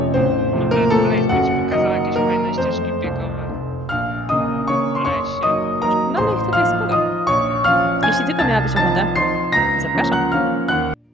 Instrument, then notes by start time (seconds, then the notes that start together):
grand piano
Already playing: F1 F2 C3 F3 A3 C#4 C#5
0.14 A0 A1 C4 C5
0.53 C3 F3 A3
0.71 A#3 A#4
0.90 C3 F3 A3 A4
1.29 F#1 F#2 F#4 F#5
1.72 D#3 F#3 A#3 D#4 D#5
2.16 D#3 F#3 A#3 A#4
2.58 F2 A3 C4 C5
3.04 C2
3.49 F1
3.89 A#1 F5 F6
4.29 C#3 A#3 D#5 D#6
4.68 C#3 A#3 C#5 C#6
4.95 C6
5.05 F#1 C#5 C#6
5.43 F#3 A#3 D#4 D#5 D#6
5.82 F#3 A#3 D#4 A#4 A#5
6.17 A1 C5 C6
6.53 F3 D#4 F4 F5 F6
6.92 F3 D#4 F4 D#5 D#6
7.27 A#1 C#5 C#6
7.64 F3 C#4 F4 F5 F6
8.03 F3 C#4 F4 G#5 G#6
8.39 C2 A5 A6
8.76 F3 C4 D#4 A5 A6
9.16 F3 C4 D#4 C6 C7
9.52 C#2 A#5 A#6
9.95 F3 A#3 C#4
10.12 F#5 F#6
10.32 F3 A#3 C#4 F5 F6
10.68 D#2 F#5 F#6